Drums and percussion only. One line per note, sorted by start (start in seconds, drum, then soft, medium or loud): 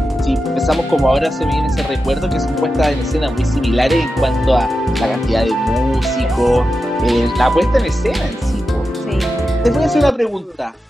0.10 closed hi-hat medium
0.19 kick loud
0.19 closed hi-hat medium
0.36 closed hi-hat medium
0.46 closed hi-hat medium
0.63 kick loud
0.63 closed hi-hat soft
0.72 snare loud
0.72 clap loud
0.72 closed hi-hat medium
0.89 closed hi-hat medium
0.99 kick medium
0.99 closed hi-hat medium
1.16 closed hi-hat medium
1.25 closed hi-hat medium
1.42 closed hi-hat medium
1.52 kick medium
1.52 closed hi-hat medium
1.69 kick loud
1.69 closed hi-hat soft
1.78 snare loud
1.78 clap medium
1.78 closed hi-hat medium
1.95 kick medium
1.95 closed hi-hat medium
2.05 open hi-hat medium
2.22 closed hi-hat medium
2.31 kick loud
2.31 closed hi-hat medium
2.48 closed hi-hat medium
2.57 closed hi-hat medium
2.75 kick loud
2.75 closed hi-hat medium
2.84 snare loud
2.84 clap medium
2.84 closed hi-hat medium
3.01 closed hi-hat medium
3.11 kick medium
3.11 closed hi-hat medium
3.28 closed hi-hat medium
3.37 kick medium
3.37 closed hi-hat medium
3.55 closed hi-hat medium
3.64 kick medium
3.64 closed hi-hat medium
3.81 closed hi-hat soft
3.90 snare loud
3.90 clap medium
3.90 closed hi-hat medium
4.07 closed hi-hat medium
4.17 kick medium
4.17 open hi-hat medium
4.34 closed hi-hat medium
4.43 kick loud
4.43 closed hi-hat medium
4.61 closed hi-hat medium
4.70 closed hi-hat medium
4.87 kick medium
4.87 closed hi-hat medium
4.97 snare loud
4.97 clap medium
4.97 closed hi-hat medium
5.14 closed hi-hat medium
5.23 kick loud
5.23 closed hi-hat medium
5.40 closed hi-hat medium
5.49 closed hi-hat medium
5.67 closed hi-hat medium
5.76 kick medium
5.76 closed hi-hat medium
5.93 kick medium
5.93 closed hi-hat medium
6.02 snare loud
6.02 clap medium
6.02 closed hi-hat medium
6.20 kick medium
6.20 closed hi-hat soft
6.30 open hi-hat medium
6.47 closed hi-hat medium
6.56 kick loud
6.56 closed hi-hat medium
6.73 closed hi-hat medium
6.82 closed hi-hat medium
6.99 kick medium
6.99 closed hi-hat medium
7.09 snare loud
7.09 clap medium
7.09 closed hi-hat medium
7.26 closed hi-hat medium
7.35 kick medium
7.35 snare medium
7.35 open hi-hat medium
7.52 closed hi-hat medium
7.62 kick medium
7.62 closed hi-hat medium
7.79 snare medium
7.79 closed hi-hat medium
7.88 kick loud
7.88 closed hi-hat medium
8.06 closed hi-hat medium
8.15 snare loud
8.15 clap medium
8.15 closed hi-hat medium
8.32 closed hi-hat medium
8.42 kick medium
8.42 open hi-hat medium
8.59 closed hi-hat medium
8.68 kick loud
8.68 closed hi-hat medium
8.68 tambourine medium
8.85 closed hi-hat medium
8.95 closed hi-hat medium
8.95 tambourine medium
9.12 kick loud
9.12 closed hi-hat medium
9.21 snare loud
9.21 clap loud
9.21 closed hi-hat medium
9.21 tambourine medium
9.39 closed hi-hat medium
9.48 kick medium
9.48 closed hi-hat medium
9.48 tambourine medium
9.65 closed hi-hat medium
9.74 closed hi-hat medium
9.92 closed hi-hat medium
10.01 kick medium
10.01 closed hi-hat medium
10.01 tambourine medium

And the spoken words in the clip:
Si empezamos como ahora se me viene ese recuerdo, que son puestas en escena muy similares en cuanto a la cantidad de músicos, eh, la puesta en escena en sí. po. Sí. Les voy a hacer una pregunta.